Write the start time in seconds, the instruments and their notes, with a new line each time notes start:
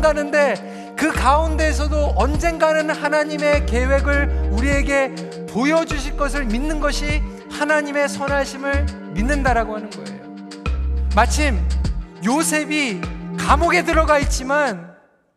Already playing: ambient pad F3 A#4 F5
0.18 ambient pad D#4
0.41 shaker
0.55 ambient pad G4, shaker
1.00 shaker
1.15 sub bass C2, kick, cross-stick, shaker
1.60 shaker
1.75 shaker
2.19 shaker
2.34 sub bass F1, kick, shaker
2.79 shaker
2.93 shaker
3.39 shaker
3.53 sub bass C2, kick, cross-stick, shaker
3.98 shaker
4.12 shaker
4.57 shaker
4.71 sub bass G1, ambient pad G3, kick, shaker
4.82 ambient pad A4
4.88 ambient pad D4
5.17 shaker
5.32 shaker
5.76 shaker
5.91 sub bass D1, kick, cross-stick, shaker
6.35 shaker
6.50 shaker
6.95 shaker
7.09 sub bass G1, kick, shaker
7.54 shaker
7.69 shaker
8.13 shaker
8.28 kick, cross-stick, shaker
8.73 sub bass D2, shaker
8.88 shaker
9.17 sub bass G1
9.32 shaker
9.46 sub bass F1, ambient pad F3, kick, shaker
9.78 ambient pad D#4
9.92 shaker
10.06 shaker
10.12 ambient pad G4
10.51 shaker
10.66 sub bass C2, kick, cross-stick, shaker
11.11 shaker
11.25 shaker
11.70 shaker
11.85 sub bass F1, kick, shaker
12.30 shaker
12.44 shaker
12.89 shaker
13.03 kick, cross-stick, shaker
13.48 sub bass C2, shaker
13.63 shaker
13.92 sub bass A#1
14.08 shaker
14.22 sub bass G1, kick, shaker
14.67 shaker